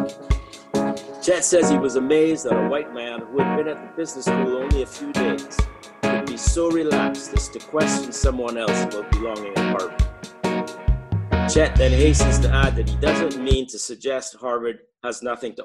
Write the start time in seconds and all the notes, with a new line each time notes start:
0.09 closed hi-hat
0.30 kick, cross-stick, closed hi-hat
0.53 closed hi-hat
0.74 G#3 C#4 E4 G#4 C#5, closed hi-hat
0.97 closed hi-hat
1.62 F#3 A#3 D#4 F#4 A#4
2.50 F#3 A#3 D#4 F#4 A#4
3.18 muted clean electric guitar stroke
3.38 F#3 A#3 D#4 F#4 A#4
4.26 F#3 A#3 D#4 F#4 A#4
4.71 kick, closed hi-hat
4.95 closed hi-hat
5.15 G#3 C#4 E4 G#4, closed hi-hat
5.38 closed hi-hat
5.59 kick, cross-stick, closed hi-hat
5.83 closed hi-hat
6.03 G#3 C#4 E4 G#4, closed hi-hat
6.27 cross-stick, closed hi-hat
6.47 kick, closed hi-hat
6.70 muted clean electric guitar stroke, closed hi-hat
6.91 G#3 C#4 E4 G#4, closed hi-hat
7.15 closed hi-hat
7.36 kick, cross-stick, closed hi-hat
7.60 closed hi-hat
7.79 G#3 C#4 E4 G#4, closed hi-hat
8.03 closed hi-hat
8.24 kick, closed hi-hat
8.48 closed hi-hat
8.67 F#3 A#3 D#4 F#4 A#4, closed hi-hat
8.91 closed hi-hat
9.12 kick, cross-stick, closed hi-hat
9.36 closed hi-hat
9.55 F#3 A#3 D#4 F#4 A#4, closed hi-hat
9.79 closed hi-hat
9.99 kick, cross-stick, closed hi-hat
10.23 muted clean electric guitar stroke, closed hi-hat
10.43 F#3 A#3 D#4 F#4 A#4, closed hi-hat
10.67 closed hi-hat
10.88 kick, high tom
11.12 mid tom
11.31 F#3 A#3 D#4 F#4 A#4, mid tom
11.56 floor tom
11.76 C#2, kick, crash
11.98 C#3, closed hi-hat
12.19 B1 G#3 C#4 E4 G#4, closed hi-hat
12.42 closed hi-hat
12.63 kick, snare, closed hi-hat
12.87 closed hi-hat
13.06 G#3 C#4 E4 G#4, closed hi-hat
13.31 closed hi-hat
13.51 C#2, kick, closed hi-hat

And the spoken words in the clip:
Chet says he was amazed that a white man who had been at the business school only a few days could be so relaxed as to question someone else about belonging at Harvard. Chet then hastens to add that he doesn't mean to suggest Harvard has nothing to